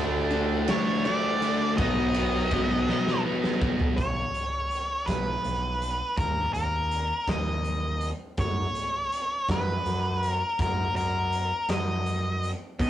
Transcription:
0.00 0.68 D2 loud
0.00 0.30 D3 medium
0.00 0.66 D3 loud
0.00 0.31 E3 medium
0.00 0.32 A3 loud
0.00 0.66 A3 loud
0.00 0.32 D4 loud
0.00 0.67 D4 loud
0.30 0.67 D3 medium
0.30 0.68 E3 medium
0.30 0.67 A3 medium
0.30 0.68 D4 medium
0.30 ride medium
0.68 1.04 D3 medium
0.68 1.04 E3 medium
0.68 1.05 A3 loud
0.68 1.06 D4 medium
0.68 1.05 C#5 medium
0.68 snare loud
0.68 ride loud
1.05 1.39 D3 medium
1.05 1.40 E3 medium
1.05 1.41 A3 medium
1.05 1.41 D4 medium
1.05 1.77 D5 loud
1.05 ride medium
1.41 1.76 D3 medium
1.41 1.76 E3 medium
1.41 1.76 A3 loud
1.41 1.76 D4 loud
1.41 ride medium
1.77 2.89 B1 loud
1.77 2.13 B2 medium
1.77 2.14 F#3 loud
1.77 2.14 B3 loud
1.77 2.14 D#4 loud
1.77 3.20 D#5 loud
1.77 kick loud
1.77 ride loud
2.14 2.50 B2 medium
2.14 2.51 F#3 medium
2.14 2.51 B3 medium
2.14 2.51 D#4 medium
2.14 ride medium
2.51 2.86 B2 medium
2.51 2.87 F#3 medium
2.51 2.87 B3 loud
2.51 2.87 D#4 medium
2.51 kick medium
2.51 ride medium
2.87 3.22 B2 medium
2.87 3.22 F#3 medium
2.87 3.23 B3 medium
2.87 3.23 D#4 loud
2.87 snare medium
3.07 snare medium
3.23 3.60 B2 medium
3.23 3.60 F#3 medium
3.23 3.61 B3 medium
3.23 3.62 D#4 medium
3.44 snare medium
3.61 3.96 B2 medium
3.61 3.96 F#3 medium
3.61 3.96 B3 medium
3.61 3.97 D#4 medium
3.61 kick loud
3.80 floor tom loud
3.97 4.26 B1 loud
3.97 5.11 C#5 loud
3.97 kick loud
3.97 closed hi-hat medium
4.34 closed hi-hat medium
4.71 closed hi-hat medium
5.06 5.35 B1 medium
5.06 6.17 B4 medium
5.06 kick medium
5.06 snare loud
5.06 closed hi-hat loud
5.44 6.00 B1 medium
5.44 closed hi-hat medium
5.82 closed hi-hat medium
6.17 6.45 D#2 medium
6.17 6.52 A#4 loud
6.17 kick loud
6.17 closed hi-hat medium
6.53 7.11 D#2 medium
6.53 7.30 A#4 medium
6.53 closed hi-hat medium
6.91 closed hi-hat medium
7.28 8.11 D#2 loud
7.28 8.08 D#5 loud
7.28 kick medium
7.28 snare loud
7.28 closed hi-hat medium
7.64 closed hi-hat medium
8.01 closed hi-hat medium
8.37 8.66 F#2 loud
8.37 9.53 C#5 loud
8.37 kick loud
8.37 closed hi-hat medium
8.75 closed hi-hat medium
9.12 closed hi-hat medium
9.48 9.77 F#2 medium
9.48 10.26 B4 medium
9.48 kick medium
9.48 snare loud
9.48 closed hi-hat medium
9.86 10.41 F#2 medium
9.86 closed hi-hat medium
10.23 10.61 A#4 medium
10.23 closed hi-hat medium
10.59 10.87 F#2 medium
10.59 10.95 A#4 medium
10.59 kick loud
10.59 closed hi-hat loud
10.94 11.50 F#2 medium
10.94 11.72 A#4 medium
10.94 closed hi-hat medium
11.32 closed hi-hat medium
11.69 12.52 F#2 medium
11.69 12.48 D#5 loud
11.69 snare loud
11.69 closed hi-hat loud
12.06 closed hi-hat medium
12.43 closed hi-hat medium
12.79 12.89 B1 loud
12.79 12.89 B2 medium
12.79 12.89 F#3 medium
12.79 12.89 B3 loud
12.79 12.89 D#4 loud
12.79 12.89 D#5 medium
12.79 kick loud
12.79 closed hi-hat medium

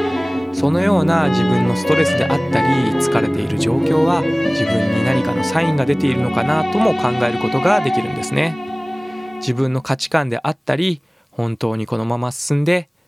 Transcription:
0.00 0.57 F#2 soft
0.00 0.11 C#4 soft
0.00 0.11 F#4 soft
0.00 0.12 A4 soft
0.00 0.21 A4 soft
0.05 0.17 F#4 soft
0.11 0.32 C#4 soft
0.11 0.32 F#4 soft
0.11 0.32 A4 soft
0.16 0.26 E4 soft
0.25 0.34 F#4 soft
0.34 0.54 C#4 soft
0.34 0.54 F#4 soft
0.34 0.54 A4 soft
0.56 1.83 F#2 soft
0.56 1.82 F#3 soft
0.78 1.13 F#3 soft
1.00 1.20 D4 soft
1.00 1.20 F#4 soft
1.00 1.20 B4 soft
1.22 1.41 D4 soft
1.22 1.41 F#4 soft
1.22 1.57 G#4 medium
1.22 1.42 B4 soft
1.43 1.64 D4 soft
1.56 1.65 A4 soft
1.65 1.84 D4 soft
1.65 1.85 F#4 soft
1.65 1.86 B4 medium
1.65 1.85 B4 soft
1.86 3.11 F#2 soft
1.86 3.12 F3 soft
1.86 2.09 C#5 medium
2.08 2.42 C#3 soft
2.08 2.18 D5 medium
2.20 2.24 C#5 medium
2.29 2.48 C#4 soft
2.29 2.48 F4 soft
2.29 2.49 B4 soft
2.29 2.38 B4 medium
2.51 2.70 C#4 soft
2.51 2.70 F4 soft
2.51 2.74 A4 medium
2.51 2.70 B4 soft
2.72 2.92 C#4 soft
2.72 2.85 G#4 soft
2.83 2.93 A4 soft
2.93 3.13 C#4 soft
2.93 3.13 F4 soft
2.93 3.14 G#4 medium
2.93 3.13 B4 soft
3.15 4.42 F#2 soft
3.15 4.47 E3 soft
3.36 3.71 C#3 soft
3.58 3.78 C#4 soft
3.58 3.78 E4 soft
3.58 3.78 C#5 soft
3.80 4.00 C#4 soft
3.80 4.00 E4 soft
3.80 4.14 A#4 medium
3.80 4.00 C#5 soft
4.01 4.22 C#4 soft
4.13 4.24 B4 soft
4.23 4.43 C#4 soft
4.23 4.44 E4 soft
4.23 4.46 C#5 medium
4.23 4.44 C#5 soft
4.45 5.81 F#2 soft
4.45 5.63 B3 soft
4.45 4.66 D5 medium
4.67 5.05 F#3 soft
4.67 4.71 E5 medium
4.79 4.89 D5 soft
4.89 5.12 B3 soft
4.89 5.12 D4 soft
4.89 5.14 C#5 medium
4.89 5.12 D5 soft
5.13 5.35 B3 soft
5.13 5.35 D4 soft
5.13 5.37 B4 medium
5.13 5.36 D5 soft
5.37 5.60 B3 soft
5.37 5.51 A4 soft
5.49 5.59 B4 soft
5.60 5.82 B3 soft
5.60 5.83 D4 soft
5.60 5.68 A4 soft
5.60 5.83 D5 soft
5.84 9.36 F#2 soft
5.84 9.35 A3 soft
5.84 9.36 F#4 soft
5.92 9.43 F#3 soft
5.99 9.50 A3 soft
6.06 9.57 F#4 soft
6.13 9.64 C#5 soft
6.20 9.71 F#5 soft

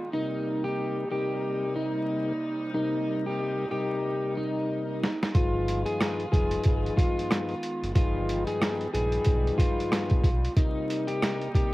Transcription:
0.13 5.31 C3 medium
0.13 1.05 C3 loud
0.13 5.31 G3 medium
0.13 1.05 G3 medium
0.13 5.31 A#3 medium
0.13 5.31 D#4 medium
0.13 0.62 D#4 loud
0.13 1.05 D#4 loud
0.13 1.05 A#4 loud
0.64 1.08 G4 medium
1.11 2.33 C3 medium
1.11 2.33 G3 medium
1.11 2.33 D#4 medium
1.11 1.73 G4 medium
1.11 2.33 A#4 loud
1.76 2.70 D#4 medium
2.74 3.65 C3 loud
2.74 3.66 G3 loud
2.74 3.66 D#4 medium
2.74 3.23 D#4 loud
2.74 3.66 A#4 loud
3.26 3.69 G4 medium
3.71 5.07 C3 medium
3.71 5.07 G3 medium
3.71 5.08 D#4 medium
3.71 4.33 G4 medium
3.71 5.08 A#4 loud
4.37 5.31 D#4 medium
5.03 snare loud
5.23 snare loud
5.34 5.84 G1 loud
5.34 6.26 G2 loud
5.34 10.52 D#3 medium
5.34 6.26 F3 medium
5.34 10.52 G#3 medium
5.34 10.52 B3 medium
5.34 6.27 D#4 medium
5.34 7.93 F4 medium
5.34 5.84 F4 loud
5.34 6.27 G#4 medium
5.34 6.27 B4 loud
5.34 kick loud
5.34 closed hi-hat loud
5.68 closed hi-hat medium
5.86 6.29 G#4 medium
5.86 closed hi-hat soft
6.01 cross-stick medium
6.01 snare loud
6.01 closed hi-hat medium
6.20 closed hi-hat soft
6.32 6.58 F1 medium
6.32 7.54 G2 medium
6.32 7.54 F3 medium
6.32 7.54 D#4 medium
6.32 6.94 G#4 medium
6.32 7.54 G#4 medium
6.32 7.54 B4 loud
6.32 kick loud
6.32 closed hi-hat medium
6.51 closed hi-hat medium
6.63 6.90 G1 loud
6.63 kick loud
6.63 closed hi-hat medium
6.86 closed hi-hat soft
6.97 7.91 F4 medium
6.97 kick loud
6.97 closed hi-hat medium
7.19 closed hi-hat medium
7.31 cross-stick medium
7.31 snare loud
7.31 closed hi-hat medium
7.49 closed hi-hat soft
7.63 closed hi-hat medium
7.83 7.93 F#1 medium
7.83 closed hi-hat medium
7.94 8.45 G1 loud
7.94 8.87 G2 loud
7.94 8.87 F3 medium
7.94 10.53 G3 medium
7.94 8.87 D#4 medium
7.94 8.44 F4 loud
7.94 8.87 G#4 medium
7.94 8.88 B4 loud
7.94 kick loud
7.94 closed hi-hat loud
8.29 closed hi-hat medium
8.47 8.91 G#4 medium
8.47 closed hi-hat medium
8.62 cross-stick medium
8.62 snare loud
8.62 closed hi-hat medium
8.81 closed hi-hat soft
8.93 9.18 A#1 loud
8.93 10.29 G2 medium
8.93 10.29 F3 medium
8.93 10.29 D#4 medium
8.93 10.29 G#4 medium
8.93 9.55 G#4 medium
8.93 10.29 B4 loud
8.93 closed hi-hat medium
9.12 closed hi-hat medium
9.25 9.51 B1 loud
9.25 kick loud
9.25 closed hi-hat medium
9.47 closed hi-hat soft
9.58 10.52 F4 medium
9.58 kick loud
9.58 closed hi-hat medium
9.80 closed hi-hat medium
9.92 cross-stick medium
9.92 snare loud
9.92 closed hi-hat medium
10.10 kick loud
10.10 closed hi-hat soft
10.24 10.48 B1 loud
10.24 kick medium
10.24 closed hi-hat medium
10.45 closed hi-hat medium
10.56 11.74 C3 medium
10.56 11.48 C3 loud
10.56 11.74 G3 medium
10.56 11.48 G3 medium
10.56 11.74 A#3 medium
10.56 11.74 D#4 loud
10.56 11.06 D#4 loud
10.56 11.48 D#4 loud
10.56 11.49 A#4 loud
10.56 kick loud
10.56 closed hi-hat loud
10.90 closed hi-hat medium
11.07 11.51 G4 medium
11.07 closed hi-hat soft
11.22 cross-stick medium
11.22 snare loud
11.22 closed hi-hat medium
11.42 closed hi-hat soft
11.54 11.74 C3 medium
11.54 11.74 G3 medium
11.54 11.74 D#4 medium
11.54 11.74 G4 medium
11.54 11.74 A#4 loud
11.54 kick loud
11.54 closed hi-hat medium

